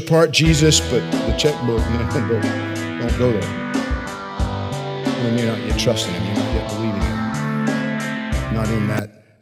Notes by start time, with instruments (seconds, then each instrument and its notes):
0.44 fingered electric bass E2, overdriven electric guitar E3, transistor combo organ B4 E5 G#5 B5, kick, closed hi-hat
0.62 fingered electric bass E2
0.77 overdriven electric guitar B3, closed hi-hat
0.94 fingered electric bass E3
1.12 overdriven electric guitar E4, snare, closed hi-hat
1.29 kick
1.43 overdriven electric guitar E3, closed hi-hat
1.77 fingered electric bass E2, overdriven electric guitar B3, kick, closed hi-hat
2.09 fingered electric bass G#2, overdriven electric guitar E3, closed hi-hat
2.42 overdriven electric guitar E4, snare, closed hi-hat
2.75 overdriven electric guitar B3, closed hi-hat
3.08 fingered electric bass G2, overdriven electric guitar G3, transistor combo organ D5 G5, kick, closed hi-hat
3.24 fingered electric bass G2
3.41 overdriven electric guitar B3, closed hi-hat
3.57 fingered electric bass G3
3.74 overdriven electric guitar D4, snare, closed hi-hat
3.90 kick
4.06 overdriven electric guitar G3, closed hi-hat
4.38 fingered electric bass G2, overdriven electric guitar B3, kick, closed hi-hat
4.72 fingered electric bass C#3, overdriven electric guitar G3, closed hi-hat
5.04 overdriven electric guitar D4, snare, closed hi-hat
5.36 overdriven electric guitar B3, closed hi-hat
5.69 overdriven electric guitar A2, fingered electric bass A2, transistor combo organ C5 E5 A5, kick, closed hi-hat
5.86 fingered electric bass A2
6.02 overdriven electric guitar C4, closed hi-hat
6.19 fingered electric bass A2
6.35 overdriven electric guitar E4, snare, closed hi-hat
6.52 kick
6.67 overdriven electric guitar A3, closed hi-hat
7.00 fingered electric bass A2, overdriven electric guitar C4, kick, closed hi-hat
7.32 fingered electric bass D3, overdriven electric guitar A3, closed hi-hat
7.67 overdriven electric guitar E4, snare, closed hi-hat
7.98 overdriven electric guitar C4, closed hi-hat
8.30 fingered electric bass C2, overdriven electric guitar C3, transistor combo organ D5 G5 C6, kick, closed hi-hat
8.47 fingered electric bass C2
8.64 overdriven electric guitar G3, closed hi-hat
8.80 fingered electric bass C3
8.95 overdriven electric guitar D4